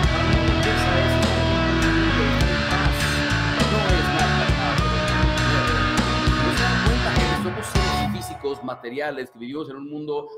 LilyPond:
<<
  \new Staff \with { instrumentName = "Lead electric guitar" } { \time 4/4 \key d \lydian \tempo 4 = 101 <e' e''>4 <fis' fis''>8 <e' e''>2 <cis' cis''>8 | <d' d''>8 <d' d''>4 r8 <e' e''>8 <fis' fis''>4 <d' d''>8 | <dis' dis''>2. r4 | fis''8 r8 fis''8 r2 r8 | }
  \new Staff \with { instrumentName = "Clean electric guitar" } { \clef bass \time 4/4 \key d \lydian <e, b, e gis b e'>8. <e gis b e'>16 <e, b, e gis b e'>8 <e gis b e'>8. r16 <e gis b e'>16 <e gis b e'>16 <e, b, e gis b e'>8 <e gis b e'>16 <e gis b e'>16 | d8 d8 a8 d'8 d8 a8 fis'8 d'8 | b,8 fis8 b8 dis'8 fis8 b8 fis'8 dis'8 | <d fis a d' fis'>16 r8. <d fis a d' fis'>8 r2 r8 | }
  \new Staff \with { instrumentName = "Distorted electric guitar" } { \clef bass \time 4/4 \key d \lydian <e, b, e>4 <e, b, e>8 <e, b, e>8 <e, b, e>4 <e, b, e>8 <e, b, e>8 | <d a d'>4 <d a d'>8 <d a d'>8 <d a d'>4 <d a d'>8 <d a d'>8 | <b, fis b>4 <b, fis b>8 <b, fis b>8 <b, fis b>4 <b, fis b>8 <b, fis b>8 | <d a d'>8 r8 <d a d'>8 r2 r8 | }
  \new Staff \with { instrumentName = "Picked electric bass" } { \clef bass \time 4/4 \key d \lydian e,,8 e,,8 e,,8 e,,8 e,,8 b,,8 gis,,4 | d,8 d,8 d,8 a,,8 d,8 d,8 d,8 bes,,8 | b,,8 b,,8 b,,8 fis,,8 b,,8 b,,8 b,,8 b,,8 | d,8 r8 d,8 r2 r8 | }
  \new DrumStaff \with { instrumentName = "Drums" } \drummode { \time 4/4 <cymc bd>8 bd16 bd16 cymc4 <cymc sn>4 cymc4 | <cymc bd>8 cymc16 bd16 cymc8 cymc8 <cymc sn>8 <cymc bd>8 cymc8 <cymc bd>8 | <cymc bd>8 cymc16 bd16 cymc8 cymc8 <cymc sn>8 <cymc bd>8 cymc8 <cymc bd>8 | <bd sn>4 <cymc bd>4 r4 r4 | }
>>